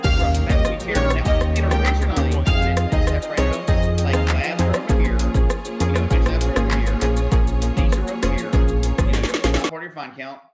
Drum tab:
CC |x-----------------------------------------------|------------------------------------------------|------------------------------------------------|------------------------------------------------|
HH |------x-----------x-----------x-----------x-----|------x-----------x-----------x-----------x-----|------x-----------x-----------x-----------x-----|------x-----------x-----------x-----------x-----|
SH |x--x--x--x--x--x--x--x--x--x--x--x--x--x--x--x--|x--x--x--x--x--x--x--x--x--x--x--x--x--x--x--x--|x--x--x--x--x--x--x--x--x--x--x--x--x--x--x--x--|x--x--x--x--x--x--x--x--x--x--x--x--x--x--x--x--|
CP |------------------------------------x-----------|------------------------------------x-----------|------------------------------------x-----------|------------------------------------------------|
SD |------------r--------r-----r-----r--------------|------r-----r-----r--------------r-----------r--|------------r--------r-----r-----r--------------|------------r-----r--------------r--o-o-o-o-o-o-|
BD |o--------o--------------o-----------------------|o--------o--------------o-----------------------|o--------o--------------o-----------------------|o--------o--------------o--------o--------------|